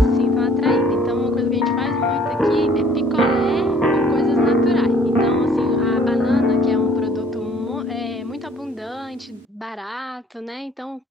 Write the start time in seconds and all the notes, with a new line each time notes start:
Already playing: A#3 C4 D4 F4 A4 G5
0.66 A#3 C4 D4 F4 A#4
1.62 A#5
1.86 A5
2.02 F5
2.26 D5
2.39 A#3 C4 D#4 E4 G#4
3.18 A#3 C4 D#4 F4 G4
3.82 A#3 C4 D#4 F4 G4
4.37 A#3 C4 D#4 F4 A4
4.46 A#4
5.16 A#3 C4 D#4 F4 G4
5.58 A#4
5.96 C5
6.20 D#5
6.30 A#3 C4
6.37 D4 F4
6.43 A4